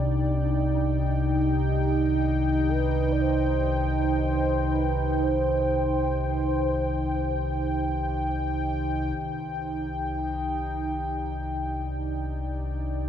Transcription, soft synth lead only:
Already playing: G4
1.19 G4
2.69 B4
3.12 D5
3.21 C5
4.20 C5
4.72 B4
5.23 C5

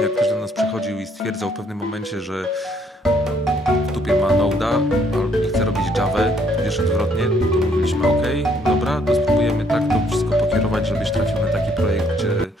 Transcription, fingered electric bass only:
3.05 D2
3.68 D2
4.30 A1
4.71 D3
4.91 A1
5.54 A1
6.16 A1
6.78 E2
7.19 A2
7.40 E2
8.02 D2
8.65 D2
9.28 A1
9.70 D3
9.89 A1
10.51 A1
11.14 A1
11.77 E2
12.18 A2
12.40 E2

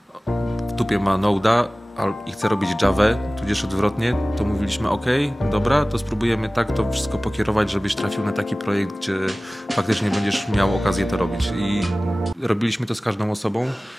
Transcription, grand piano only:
0.27 A#2 D4 F4 A#4 F5
1.99 G5 C6
2.42 A5 D6
2.63 F5 A#5
2.83 C3 C4 E4 G4 E5
4.12 D3 C4 D#4 F#4 D5
5.40 G2 A#3 D4 G4 D5
6.68 C3 A#3 D4 E4 C5
7.97 G#3 C4 F4 C5
8.04 A3
9.69 F5
10.11 G5
10.52 A#2 A#3 D4 F4 C5
10.61 D5

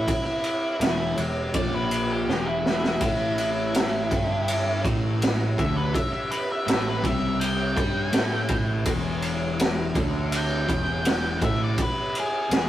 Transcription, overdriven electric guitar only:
0.82 E2
1.19 E2
1.55 A#2
2.28 E2
3.01 A2
4.11 G2
4.86 A2
5.59 D3
6.67 A2
7.04 C3
7.76 G3
8.13 A3
8.49 A2
8.86 E2
9.94 D3
10.68 E2
11.40 A2
12.51 E2

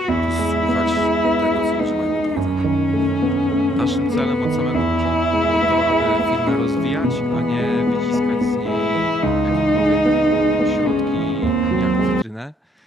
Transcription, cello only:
0.08 E4
1.79 D#4
2.36 C#4
4.13 B3
4.75 E4
6.48 C#4
7.03 B3
8.68 E4
9.23 D#4
10.86 C#4
11.42 C4

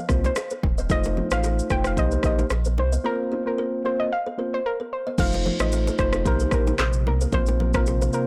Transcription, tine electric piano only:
0.10 A#3 C4 F4 C5
0.89 A3 D#4 F4 C5
1.31 A3 D#4 F4 C5
1.70 A3 D#4 F4 C5
1.97 A#3 D#4 G4 C5
2.24 A#3 D#4 G4 C5
3.04 A#3 C4 F4 C5
3.45 A#3 C4 F4 C5
3.84 A#3 C4 F4 C5
4.38 A#3 C4 F4 C5
5.18 A3 D#4 F4 C5
5.59 A3 D#4 F4 C5
5.98 A3 D#4 F4 C5
6.25 A#3 D#4 G4 C5
6.52 A#3 D#4 G4 C5
7.32 A#3 C4 F4 C5
7.74 A#3 C4 F4 C5
8.13 A#3 C4 F4 C5

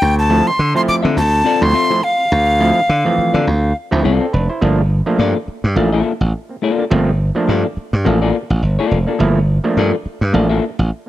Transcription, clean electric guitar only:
1.03 C4 F4 A4 E5
1.44 C4 F4 A4 D5
1.73 C4 F4 A4 E5
3.34 C4 F4 A4 D5
4.03 C4 F4 A4 D5
5.18 A#3 F4 A4 D5
5.76 A#3 F4 A4 D5
5.92 A#3 F4 A4 E5
6.62 A#3 F4 A4 D5
7.48 A#3 F4 A4 D5
8.05 A#3 F4 A4 E5
8.22 A#3 F4 A4 D5
8.79 A#3 F4 A4 D5
9.08 A#3 F4 A4 D5
9.77 A#3 F4 A4 D5
10.33 A#3 F4 A4 D5
10.49 A#3 F4 A4 E5

